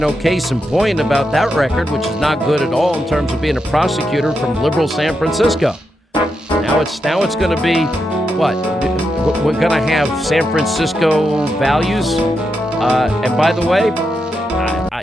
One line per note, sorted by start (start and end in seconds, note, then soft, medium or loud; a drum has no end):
0.00 0.20 E1 medium
0.08 0.23 G#3 medium
0.08 0.23 G#4 medium
0.08 0.23 B4 medium
0.08 high bongo medium
0.08 high conga medium
0.08 high timbale medium
0.08 short guiro medium
0.08 maracas medium
0.26 0.59 B1 medium
0.26 0.55 E3 medium
0.26 0.55 E4 medium
0.26 0.55 E5 medium
0.26 high bongo soft
0.26 high conga soft
0.26 short guiro medium
0.26 maracas soft
0.44 high bongo medium
0.44 high conga soft
0.44 high timbale medium
0.44 long guiro medium
0.44 maracas medium
0.61 0.79 B1 medium
0.61 0.76 G#3 medium
0.61 0.76 G#4 medium
0.61 0.76 B4 medium
0.61 high bongo soft
0.61 high conga soft
0.61 maracas medium
0.79 1.64 A1 medium
0.79 0.94 G#3 medium
0.79 0.94 G#4 medium
0.79 0.94 B4 medium
0.79 high bongo soft
0.79 low bongo medium
0.79 high timbale medium
0.79 low timbale medium
0.79 short guiro medium
0.79 maracas medium
0.97 1.31 A2 medium
0.97 1.31 A3 loud
0.97 1.27 B3 medium
0.97 1.27 G#4 medium
0.97 1.27 A4 medium
0.97 high conga medium
0.97 high timbale medium
0.97 short guiro medium
0.97 maracas soft
1.15 high bongo medium
1.15 high conga soft
1.15 high timbale medium
1.15 long guiro medium
1.15 maracas medium
1.32 1.43 B2 medium
1.32 1.62 E3 medium
1.32 1.43 B3 medium
1.32 1.62 E4 medium
1.32 1.63 E5 medium
1.32 high bongo soft
1.32 high conga soft
1.32 maracas medium
1.51 1.60 C#3 medium
1.51 1.61 C#4 medium
1.51 high bongo medium
1.51 high conga medium
1.51 high timbale medium
1.51 short guiro medium
1.51 maracas medium
1.69 2.19 E2 medium
1.69 1.79 B2 medium
1.69 1.84 G#3 medium
1.69 1.79 B3 loud
1.69 1.84 G#4 medium
1.69 1.84 A4 medium
1.69 high bongo soft
1.69 high conga soft
1.69 short guiro medium
1.69 maracas soft
1.87 2.21 A2 medium
1.87 2.02 G#3 medium
1.87 2.22 A3 loud
1.87 2.02 G#4 medium
1.87 2.02 A4 medium
1.87 high bongo medium
1.87 high timbale medium
1.87 long guiro medium
1.87 maracas medium
2.04 2.34 E3 medium
2.04 2.34 E4 medium
2.04 2.34 E5 medium
2.04 high bongo soft
2.04 high timbale medium
2.04 maracas medium
2.22 3.06 F#2 medium
2.22 2.41 G#2 medium
2.22 2.42 G#3 medium
2.22 high bongo soft
2.22 low bongo medium
2.22 high conga soft
2.22 short guiro medium
2.22 maracas medium
2.40 2.49 F#2 medium
2.40 2.55 E3 medium
2.40 2.50 F#3 medium
2.40 2.55 E4 medium
2.40 2.55 E5 medium
2.40 high conga medium
2.40 short guiro medium
2.40 maracas soft
2.58 2.88 E3 medium
2.58 2.93 E3 medium
2.58 2.88 E4 medium
2.58 2.92 E4 medium
2.58 2.88 E5 medium
2.58 high bongo medium
2.58 high conga soft
2.58 high timbale medium
2.58 long guiro medium
2.58 maracas medium
2.76 high bongo soft
2.76 high conga soft
2.76 maracas medium
2.93 3.11 E3 medium
2.93 3.08 A#3 medium
2.93 3.11 E4 medium
2.93 3.08 A#4 medium
2.93 3.08 C#5 medium
2.93 high bongo medium
2.93 high conga medium
2.93 high timbale medium
2.93 short guiro medium
2.93 maracas medium
3.11 3.61 C#2 medium
3.11 3.48 F#2 medium
3.11 3.41 E3 medium
3.11 3.48 F#3 medium
3.11 3.41 E4 medium
3.11 3.41 E5 medium
3.11 high bongo soft
3.11 high conga soft
3.11 short guiro medium
3.11 maracas soft
3.29 high bongo medium
3.29 high conga soft
3.29 high timbale medium
3.29 long guiro medium
3.29 maracas medium
3.47 3.62 A#3 medium
3.47 3.62 A#4 medium
3.47 3.62 C#5 medium
3.47 high bongo soft
3.47 high conga soft
3.65 4.48 B1 medium
3.65 3.80 A#3 medium
3.65 3.80 A#4 medium
3.65 3.80 C#5 medium
3.65 high bongo soft
3.65 low bongo medium
3.65 high conga soft
3.65 high timbale medium
3.65 short guiro medium
3.65 maracas medium
3.82 4.16 G#2 medium
3.82 4.12 F#3 medium
3.82 4.17 G#3 medium
3.82 4.12 F#4 medium
3.82 4.12 A#4 medium
3.82 high conga medium
3.82 high timbale medium
3.82 short guiro medium
3.82 maracas soft
4.00 high bongo medium
4.00 high conga soft
4.00 high timbale medium
4.00 long guiro medium
4.00 maracas medium
4.18 4.36 A2 medium
4.18 4.47 D#3 medium
4.18 4.36 A3 medium
4.18 4.47 D#4 medium
4.18 4.48 D#5 medium
4.18 high bongo soft
4.18 high conga soft
4.35 4.54 B2 medium
4.35 4.54 B3 loud
4.35 high bongo medium
4.35 high conga medium
4.35 high timbale medium
4.35 short guiro medium
4.35 maracas medium
4.54 5.04 F#2 medium
4.54 4.71 A2 medium
4.54 4.69 F#3 medium
4.54 4.71 A3 medium
4.54 4.69 F#4 medium
4.54 4.69 A4 medium
4.54 high bongo soft
4.54 short guiro medium
4.54 maracas soft
4.71 4.81 F#2 medium
4.71 4.86 F#3 medium
4.71 4.81 F#3 medium
4.71 4.87 F#4 medium
4.71 4.87 A4 medium
4.71 high bongo medium
4.71 high timbale medium
4.71 long guiro medium
4.71 maracas medium
4.89 5.24 F#2 medium
4.89 5.19 D#3 medium
4.89 5.24 F#3 medium
4.89 5.19 D#4 medium
4.89 5.19 D#5 medium
4.89 high bongo soft
4.89 high conga soft
4.89 high timbale loud
5.08 5.41 E2 medium
5.08 high bongo soft
5.08 low bongo medium
5.08 high conga soft
5.08 low timbale medium
5.08 short guiro medium
5.08 maracas medium
5.26 5.43 G#2 medium
5.26 5.40 E3 medium
5.26 5.42 G#3 medium
5.26 5.40 E4 medium
5.26 5.41 E5 medium
5.26 high conga medium
5.26 short guiro medium
5.26 maracas soft
5.43 5.57 E2 medium
5.43 5.52 D3 medium
5.43 5.52 E3 medium
5.43 5.52 G#3 medium
5.43 5.55 D4 medium
5.43 5.55 E4 medium
5.43 5.54 G#4 medium
5.43 low bongo medium
5.43 high conga loud
5.43 high timbale medium
5.43 long guiro medium
5.43 maracas medium
6.15 6.28 E2 medium
6.15 6.24 D3 loud
6.15 6.24 E3 loud
6.15 6.23 G#3 loud
6.15 6.26 D4 medium
6.15 6.26 E4 medium
6.15 6.26 G#4 medium
6.15 low bongo medium
6.15 high conga loud
6.15 high timbale medium
6.15 long guiro medium
6.15 maracas medium
6.50 6.63 E2 medium
6.50 6.58 D3 medium
6.50 6.59 E3 medium
6.50 6.58 G#3 medium
6.50 6.62 D4 medium
6.50 6.62 E4 medium
6.50 6.62 G#4 medium
6.50 low bongo medium
6.50 high conga medium
6.50 high timbale medium
6.50 long guiro medium
6.50 maracas medium
6.68 6.81 E2 medium
6.68 6.78 D3 medium
6.68 6.78 E3 medium
6.68 6.77 G#3 loud
6.68 6.80 D4 medium
6.68 6.80 E4 medium
6.68 6.80 G#4 medium
6.68 low bongo medium
6.68 high conga medium
6.68 high timbale loud
6.68 long guiro medium
6.68 maracas medium
6.86 high bongo medium
6.86 high timbale medium
6.86 long guiro medium
6.86 maracas medium
7.03 7.33 E3 medium
7.03 7.33 E4 medium
7.03 7.33 E5 medium
7.03 high bongo soft
7.03 high conga soft
7.03 high timbale medium
7.03 maracas soft
7.21 7.55 A2 medium
7.21 7.55 A3 loud
7.21 high bongo medium
7.21 high conga loud
7.21 high timbale medium
7.21 short guiro medium
7.21 maracas medium
7.40 7.89 E2 medium
7.40 7.54 G#3 medium
7.40 7.54 G#4 medium
7.40 7.54 A4 medium
7.40 high bongo soft
7.40 short guiro medium
7.40 maracas soft
7.57 7.93 B2 medium
7.57 7.72 G#3 medium
7.57 7.93 B3 loud
7.57 7.72 G#4 medium
7.57 7.72 A4 medium
7.57 high bongo medium
7.57 high timbale medium
7.57 long guiro medium
7.57 maracas medium
7.75 8.04 E3 medium
7.75 8.04 E4 medium
7.75 8.04 E5 medium
7.75 high timbale medium
7.75 maracas soft
7.93 8.76 F#2 medium
7.93 8.27 A2 medium
7.93 8.27 A3 loud
7.93 high bongo medium
7.93 low bongo medium
7.93 high conga medium
7.93 high timbale medium
7.93 low timbale medium
7.93 short guiro medium
7.93 maracas medium
8.10 8.25 F#3 medium
8.10 8.25 F#4 medium
8.10 8.25 F#5 medium
8.10 high bongo soft
8.10 short guiro medium
8.10 maracas soft
8.28 9.00 F#2 medium
8.28 8.57 F#3 medium
8.28 9.00 F#3 loud
8.28 8.57 F#4 medium
8.28 8.58 F#5 medium
8.28 high bongo medium
8.28 high conga soft
8.28 high timbale medium
8.28 long guiro medium
8.28 maracas medium
8.47 high bongo soft
8.47 high conga soft
8.47 maracas soft
8.63 8.78 A3 medium
8.63 8.79 A4 medium
8.63 8.79 C#5 medium
8.63 high bongo medium
8.63 high conga medium
8.63 high timbale medium
8.63 short guiro medium
8.63 maracas medium
8.81 9.14 C#2 loud
8.81 9.11 F#3 medium
8.81 9.11 F#4 medium
8.81 9.11 F#5 medium
8.81 high bongo soft
8.81 high timbale medium
8.81 short guiro medium
8.81 maracas soft
8.99 9.50 E3 medium
8.99 9.49 E4 medium
8.99 high bongo medium
8.99 high conga soft
8.99 low conga medium
8.99 high timbale medium
8.99 long guiro medium
8.99 maracas medium
9.17 9.34 C#2 medium
9.17 9.32 A3 medium
9.17 9.32 A4 medium
9.17 9.32 C#5 medium
9.17 high bongo soft
9.17 high conga soft
9.17 low conga medium
9.17 maracas soft
9.34 10.18 D2 medium
9.34 9.50 A3 medium
9.34 9.50 A4 medium
9.34 9.50 C#5 medium
9.34 high bongo medium
9.34 low bongo medium
9.34 high conga medium
9.34 high timbale medium
9.34 low timbale medium
9.34 short guiro medium
9.34 maracas medium
9.52 9.86 A2 medium
9.52 9.82 A3 medium
9.52 9.87 A3 loud
9.52 9.82 A4 medium
9.52 9.82 C#5 medium
9.52 high conga medium
9.52 short guiro medium
9.52 maracas soft
9.70 high bongo medium
9.70 high timbale medium
9.70 long guiro medium
9.70 maracas medium
9.87 9.97 B2 medium
9.87 10.17 F#3 medium
9.87 9.97 B3 medium
9.87 10.18 F#4 medium
9.87 10.18 F#5 medium
9.87 high bongo soft
9.87 high conga soft
9.87 high timbale medium
9.87 maracas soft
10.04 10.23 C#3 medium
10.04 10.23 C#4 loud
10.04 high bongo medium
10.04 high conga medium
10.04 high timbale medium
10.04 short guiro medium
10.04 maracas medium
10.23 10.73 F#2 medium
10.23 10.40 B2 medium
10.23 10.38 A3 medium
10.23 10.41 B3 loud
10.23 10.38 A4 medium
10.23 10.39 C#5 medium
10.23 high bongo soft
10.23 short guiro medium
10.23 maracas soft
10.40 10.74 A2 medium
10.40 10.56 A3 medium
10.40 10.75 A3 loud
10.40 10.57 A4 medium
10.40 10.57 C#5 medium
10.40 high bongo medium
10.40 high conga soft
10.40 high timbale medium
10.40 long guiro medium
10.40 maracas medium
10.58 10.89 F#3 medium
10.58 10.89 F#4 medium
10.58 10.89 F#5 medium
10.58 high timbale medium
10.58 maracas soft
10.76 11.60 E2 medium
10.76 10.93 F#2 medium
10.76 10.94 F#3 medium
10.76 high bongo medium
10.76 low bongo medium
10.76 high conga medium
10.76 high timbale medium
10.76 short guiro medium
10.76 maracas medium
10.93 11.03 E3 medium
10.93 11.09 G#3 medium
10.93 11.02 E4 medium
10.93 11.09 G#4 medium
10.93 11.09 G#5 medium
10.93 high bongo soft
10.93 high conga soft
10.93 short guiro medium
10.93 maracas soft
11.11 11.19 D3 medium
11.11 11.41 G#3 medium
11.11 11.18 D4 medium
11.11 11.41 G#4 medium
11.11 11.42 G#5 medium
11.11 high bongo medium
11.11 high timbale medium
11.11 long guiro medium
11.11 maracas medium
11.19 11.26 C#3 medium
11.25 11.47 D3 medium
11.25 11.46 D4 medium
11.25 high bongo soft
11.29 high conga soft
11.29 maracas soft
11.46 11.65 D3 medium
11.46 11.62 B3 medium
11.46 11.64 D4 medium
11.46 11.62 B4 medium
11.46 11.62 D5 medium
11.46 high bongo medium
11.46 high conga loud
11.46 high timbale medium
11.46 short guiro medium
11.46 maracas medium
11.64 12.15 B1 medium
11.64 12.00 F#2 medium
11.64 12.01 F#3 loud
11.64 11.95 G#3 medium
11.64 11.94 G#4 medium
11.64 11.95 G#5 medium
11.64 high bongo soft
11.64 high timbale medium
11.64 short guiro medium
11.64 maracas soft
11.81 high bongo medium
11.81 high conga soft
11.81 low conga medium
11.81 high timbale medium
11.81 long guiro medium
11.81 maracas medium
11.99 12.35 E3 medium
11.99 12.15 B3 medium
11.99 12.34 E4 medium
11.99 12.15 B4 medium
11.99 12.15 D5 medium
11.99 high bongo medium
11.99 high conga medium
11.99 maracas soft
12.11 high bongo medium
12.18 13.02 A1 medium
12.18 12.33 B3 medium
12.18 12.33 B4 medium
12.18 12.33 D5 medium
12.18 high conga medium
12.18 high timbale medium
12.18 low timbale medium
12.18 short guiro medium
12.18 maracas medium
12.24 low bongo loud
12.36 12.53 G#2 medium
12.36 12.54 G#3 medium
12.36 12.66 B3 medium
12.36 12.66 G#4 medium
12.36 12.66 A4 medium
12.36 low bongo medium
12.36 low conga medium
12.36 short guiro medium
12.36 maracas soft
12.53 12.71 A2 medium
12.53 12.72 A3 medium
12.53 high bongo medium
12.53 high conga soft
12.53 high timbale medium
12.53 long guiro medium
12.53 maracas medium
12.72 13.06 A2 medium
12.72 13.01 E3 medium
12.72 13.07 A3 medium
12.72 13.02 E4 medium
12.72 13.02 E5 medium
12.72 high bongo soft
12.72 high conga soft
12.72 high timbale medium
12.72 maracas soft
12.89 high bongo medium
12.89 high conga loud
12.89 high timbale medium
12.89 short guiro medium
12.89 maracas medium
13.08 13.27 G#2 medium
13.08 13.57 A2 loud
13.08 13.23 G#3 medium
13.08 13.27 G#3 medium
13.08 13.23 G#4 medium
13.08 13.23 A4 medium
13.08 high bongo soft
13.08 short guiro medium
13.08 maracas soft
13.25 13.43 B2 medium
13.25 13.40 G#3 medium
13.25 13.43 B3 loud
13.25 13.40 G#4 medium
13.25 13.40 A4 medium
13.25 high bongo medium
13.25 high timbale medium
13.25 long guiro medium
13.25 maracas medium
13.43 13.52 A2 medium
13.43 13.73 E3 medium
13.43 13.54 A3 medium
13.43 13.73 E4 medium
13.43 13.73 E5 medium
13.43 high timbale medium
13.43 maracas soft
13.61 14.44 F#2 medium
13.61 13.95 B2 medium
13.61 13.95 B3 medium
13.61 high bongo medium
13.61 low bongo medium
13.61 high conga medium
13.61 high timbale medium
13.61 short guiro medium
13.61 maracas medium
13.79 13.94 E3 medium
13.79 13.94 E4 medium
13.79 13.94 E5 medium
13.79 high bongo soft
13.79 high conga soft
13.79 short guiro medium
13.79 maracas soft
13.96 14.30 A#2 medium
13.96 14.26 E3 medium
13.96 14.31 A#3 loud
13.96 14.26 E4 medium
13.96 14.27 E5 medium
13.96 high bongo medium
13.96 high conga soft
13.96 high timbale medium
13.96 long guiro medium
13.96 maracas medium
14.15 high bongo soft
14.15 high conga soft
14.15 maracas soft
14.32 14.49 A#2 medium
14.32 14.47 A#3 medium
14.32 14.49 A#3 loud
14.32 14.47 A#4 medium
14.32 14.47 C#5 medium
14.32 high bongo medium
14.32 high conga medium
14.32 high timbale medium
14.32 short guiro medium
14.32 maracas medium
14.50 14.83 C#2 medium
14.50 14.89 F#2 medium
14.50 14.79 E3 medium
14.50 14.89 F#3 loud
14.50 14.79 E4 medium
14.50 14.79 E5 medium
14.50 high bongo soft
14.50 high timbale medium
14.50 short guiro medium
14.50 maracas soft
14.67 high bongo medium
14.67 high conga soft
14.67 low conga medium
14.67 high timbale medium
14.67 long guiro medium
14.67 maracas medium
14.85 14.89 C#2 medium
14.85 14.89 A#3 medium
14.85 14.89 A#4 medium
14.85 14.89 C#5 medium
14.85 high bongo soft
14.85 high conga soft